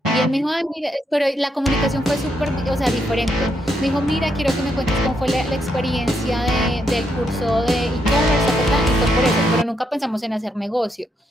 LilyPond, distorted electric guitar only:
\new Staff \with { instrumentName = "Distorted electric guitar" } { \clef bass \time 4/4 \key a \minor \tempo 4 = 150 <a, e a>8 r2. r8 | <a, e a>8 r2. r8 | <a, e a>8 r2. r8 | <a, e a>8 r2. r8 |
<a, e a>8 r2. r8 | <a, e a>2~ <a, e a>8 <a, e a>8 <a, e a>4 | }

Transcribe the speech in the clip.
Y él me dijo, mira, pero la comunicación fue súper, o sea, diferente. Me dijo, mira, quiero que me cuentes cómo fue la, experiencia del curso de e-commerce, ta, ta, y fue por eso, pero nunca pensamos en hacer negocio.